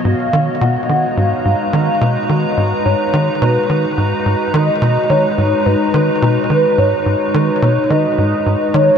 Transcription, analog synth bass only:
\new Staff \with { instrumentName = "Analog synth bass" } { \clef bass \time 4/4 \key gis \dorian \tempo 4 = 107 gis,8 dis8 b,8 dis8 gis,8 gis,8 dis8 b,8 | dis8 gis,8 gis,8 dis8 b,8 dis8 gis,8 gis,8 | dis8 b,8 dis8 gis,8 gis,8 dis8 b,8 dis8 | gis,8 gis,8 dis8 b,8 dis8 gis,8 gis,8 dis8 | }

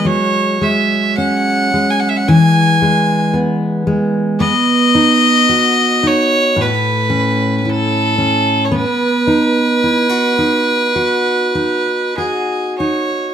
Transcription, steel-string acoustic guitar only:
\new Staff \with { instrumentName = "Steel-string acoustic guitar" } { \time 4/4 \key b \mixolydian \tempo 4 = 55 fis8 gis8 cis'8 gis8 e8 gis8 b8 gis8 | b8 dis'8 fis'8 dis'8 a,8 cis'8 e'8 cis'8 | b8 dis'8 e'16 fis'16 dis'8 fis'8 dis'8 fis'8 dis'8 | }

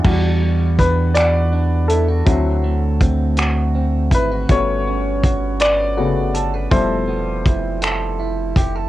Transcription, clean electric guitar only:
\new Staff \with { instrumentName = "Clean electric guitar" } { \time 6/8 \key g \lydian \tempo 4. = 54 <e fis'>8 g8 d'8 fis'8 d'8 e'16 fis'16 | <d fis'>8 a8 c'8 fis'8 c'8 e'16 fis'16 | <g b'>8 cis'8 fis'8 b'8 fis'8 a'16 b'16 | <f a'>8 b8 e'8 a'8 e'8 g'16 a'16 | }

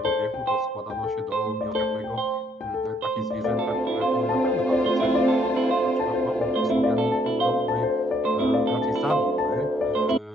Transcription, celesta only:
\new Staff \with { instrumentName = "Celesta" } { \time 3/4 \key c \mixolydian \tempo 4 = 106 r8. g''16 r2 | r8. g''16 r2 | \key d \minor f''16 r8. f''16 r4. r16 | f''16 r8. f''16 r4. r16 |
f''16 r8. f''16 r4. r16 | f''16 r8. f''16 r4. r16 | }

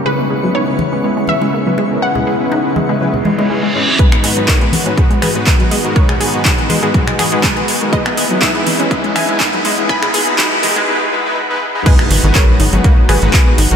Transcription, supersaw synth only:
\new Staff \with { instrumentName = "Supersaw synth" } { \time 4/4 \key gis \minor \tempo 4 = 122 <cis gis b cis' e' b'>8 <cis gis b cis' e' b'>16 <cis gis b cis' e' b'>8 <cis gis b cis' e' b'>16 r16 <cis gis b cis' e' b'>16 <cis gis b cis' e' b'>16 r16 <cis gis b cis' e' b'>16 <cis gis b cis' e' b'>16 r16 <cis gis b cis' e' b'>16 r16 <cis gis b cis' e' ais'>16 | <cis gis b cis' e' b'>8 <cis gis b cis' e' b'>16 <cis gis b cis' e' b'>8 <cis gis b cis' e' b'>16 r16 <cis gis b cis' e' b'>16 <cis gis b cis' e' b'>16 r8 <cis gis b cis' e' b'>16 <cis gis b cis' e' b'>16 r16 <gis, gis b cis' e' cis''>16 r16 | <gis, gis b dis' fis' b'>8 <gis, gis b dis' fis' b'>16 <gis, gis b dis' fis' b'>8 <gis, gis b dis' fis' b'>16 r16 <gis, gis b dis' fis' b'>16 <gis, gis b dis' fis' b'>16 r16 <gis, gis b dis' fis' b'>16 <gis, gis b dis' fis' b'>16 r16 <gis, gis b dis' fis' b'>16 r16 <gis, gis b dis' fis' ais'>16 | <gis, gis b dis' fis'>8 <gis, gis b dis' fis' b'>16 <gis, gis b dis' fis' b'>8 <gis, gis b dis' fis' b'>16 r16 <gis, gis b dis' fis' b'>16 <gis, gis b dis' fis' b'>16 r16 <gis, gis b dis' fis' b'>16 <gis, gis b dis' fis' b'>16 r16 <gis, gis b dis' fis' b'>16 r16 <gis b dis' fis' ais'>16 |
<b dis' e' b'>8 <gis b dis' e' b'>16 <gis b dis' e' b'>8 <gis b dis' e' b'>16 r16 <gis b dis' e' b'>16 <gis b dis' e' b'>16 r16 <gis b dis' e' b'>16 <gis b dis' e' b'>16 r16 <gis b dis' e' b'>16 r16 <gis b dis' e' gis'>16 | <b dis' e' b'>8 <gis b dis' e' b'>16 <gis b dis' e' b'>8 <gis b dis' e' b'>16 r16 <gis b dis' e' b'>16 <gis b dis' e' b'>16 r16 <gis b dis' e' b'>16 <gis b dis' e' b'>16 r16 <gis b dis' e' b'>16 r16 <gis, gis b dis' e' gis'>16 | <gis, gis b dis' fis' b'>8 <gis, gis b dis' fis' b'>16 <gis, gis b dis' fis' b'>8 <gis, gis b dis' fis' b'>16 r16 <gis, gis b dis' fis' b'>16 <gis, gis b dis' fis' b'>16 r16 <gis, gis b dis' fis' b'>16 <gis, gis b dis' fis' b'>16 r16 <gis, gis b dis' fis' b'>16 r16 <gis, gis b dis' fis' ais'>16 | }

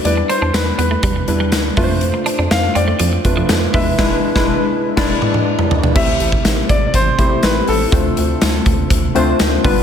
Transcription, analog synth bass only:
\new Staff \with { instrumentName = "Analog synth bass" } { \clef bass \time 4/4 \key a \minor \tempo 4 = 122 e,8 r16 e,16 e,8 e,8 e,8 e,8 d,8 f,8~ | f,8 r16 f,16 f,8 f,8 f,8 f,8 f,8 e,8 | e,,8 r16 e,,8 r8. e,,8 r4. | a,,8 a,,8 a,,8 a,,8 a,,8 a,,8 a,,8 a,,8 |
d,8 d,8 d,8 d,8 d,8 d,8 d,8 g,,8 | }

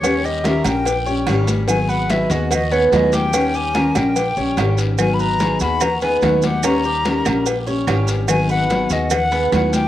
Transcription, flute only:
\new Staff \with { instrumentName = "Flute" } { \time 4/4 \key gis \minor \tempo 4 = 145 cis''8 dis''8 e''8 g''2 r8 | gis''8 fis''8 e''8 dis''8 dis''8 cis''8 dis''8 g''8~ | g''8 gis''4 g''2 r8 | \tuplet 3/2 { gis''8 b''16 ais''8.~ } ais''8 b''8 ais''8 gis''8 fis''8 fis''8 |
ais''2 r2 | gis''8 fis''4 dis''8 fis''4 fis''8 g''8 | }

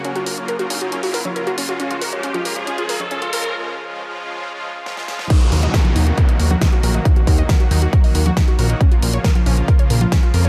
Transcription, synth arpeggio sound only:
\new Staff \with { instrumentName = "Synth arpeggio sound" } { \time 4/4 \key ees \minor \tempo 4 = 137 des'16 ges'16 bes'16 des''16 bes'16 ges'16 des'16 ges'16 des'16 ges'16 bes'16 des''16 bes'16 ges'16 des'16 ges'16 | des'16 f'16 bes'16 des''16 des'16 f'16 bes'16 des''16 des'16 f'16 bes'16 des''16 des'16 f'16 bes'16 des''16 | r1 | ees'16 ges'16 bes'16 ees''16 bes'16 ges'16 ees'16 ges'16 bes'16 ees''16 bes'16 ges'16 ees'16 ges'16 bes'16 ees''16 |
ees'16 ges'16 bes'16 ees''16 bes'16 ges'16 ees'16 ges'16 bes'16 ees''16 bes'16 ges'16 ees'16 ges'16 bes'16 ees''16 | des'16 f'16 bes'16 des''16 bes'16 f'16 des'16 f'16 bes'16 des''16 bes'16 f'16 des'16 f'16 bes'16 des''16 | }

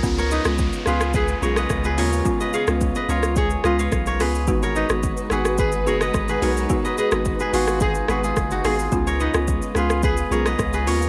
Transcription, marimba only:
\new Staff \with { instrumentName = "Marimba" } { \time 4/4 \key cis \mixolydian \tempo 4 = 108 <gis b cis' eis'>16 r8 <gis b cis' eis'>8. <gis b cis' eis'>8 r8 <gis b cis' eis'>16 r8. <gis b cis' eis'>16 r16 | <gis b cis' eis'>16 r8 <gis b cis' eis'>8. <gis b cis' eis'>8 r8 <gis b cis' eis'>16 r8. <gis b cis' eis'>16 r16 | <gis b dis' fis'>16 r8 <gis b dis' fis'>8. <gis b dis' fis'>8 r8 <gis b dis' fis'>16 r8. <gis b dis' fis'>16 r16 | <gis b dis' fis'>16 r8 <gis b dis' fis'>8. <gis b dis' fis'>8 r8 <gis b dis' fis'>16 r8. <gis b dis' fis'>16 r16 |
<gis b cis' eis'>16 r8 <gis b cis' eis'>8. <gis b cis' eis'>8 r8 <gis b cis' eis'>16 r8. <gis b cis' eis'>16 r16 | }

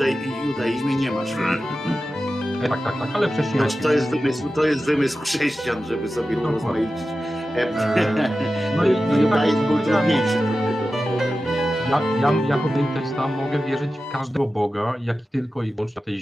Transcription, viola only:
\new Staff \with { instrumentName = "Viola" } { \time 2/4 \key e \minor \tempo 4 = 112 c'8 e'8 d'8 c'8 | e'4 fis'8 d'8 | b4 c'8 d'8 | e'8 c'8 b8 a8 |
g4. r8 | b'8 g'8 fis'4 | e'2 | e''8 c''8 b'4 |
a'2 | \key d \mixolydian c''8 b'8 a'4 | d''8 c''8 b'4 | a'8 g'8 fis'16 e'8 g'16 |
fis'4. r8 | }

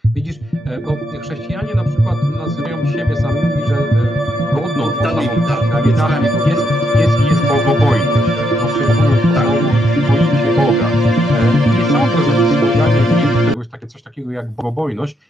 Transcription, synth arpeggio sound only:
\new Staff \with { instrumentName = "Synth arpeggio sound" } { \clef bass \time 4/4 \key bes \major \tempo 4 = 124 bes,16 bes,16 d16 bes,16 f16 d16 f'16 d16 f'16 bes,16 bes,16 bes,16 f16 d16 bes,16 d16 | bes,16 bes,16 d16 bes,16 f16 d16 f'16 d16 f'16 bes,16 bes,16 bes,16 f16 d16 bes,16 d16 | bes,16 bes,16 d16 bes,16 f16 d16 f'16 d16 f'16 bes,16 bes,16 bes,16 f16 d16 bes,16 d16 | bes,16 bes,16 d16 bes,16 f16 d16 f'16 d16 f'16 bes,16 bes,16 bes,16 f16 d16 bes,16 d16 |
bes,16 bes,16 d16 bes,16 f16 d16 f'16 d16 f'16 bes,16 bes,16 bes,16 f16 d16 bes,16 d16 | bes,16 bes,16 d16 bes,16 f16 d16 f'16 d16 f'16 bes,16 bes,16 bes,16 f16 d16 bes,16 d16 | bes,16 bes,16 d16 bes,16 f16 d16 f'16 d16 f'16 bes,16 bes,16 bes,16 f16 d16 bes,16 d16 | }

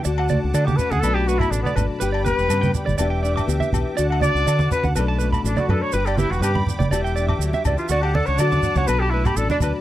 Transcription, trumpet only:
\new Staff \with { instrumentName = "Trumpet" } { \time 4/4 \key d \major \tempo 4 = 122 r4 d'16 g'16 b'16 gis'16 a'16 g'16 fis'16 e'16 d'16 b16 r8 | r8 b'4 g'8 r2 | r8 d''4 b'8 r4 d'16 fis'16 a'16 cis''16 | b'16 g'16 e'16 fis'16 g'8 r2 r16 f'16 |
fis'16 g'16 a'16 cis''16 d''8. cis''16 b'16 g'16 e'16 g'16 a'16 d'16 r8 | }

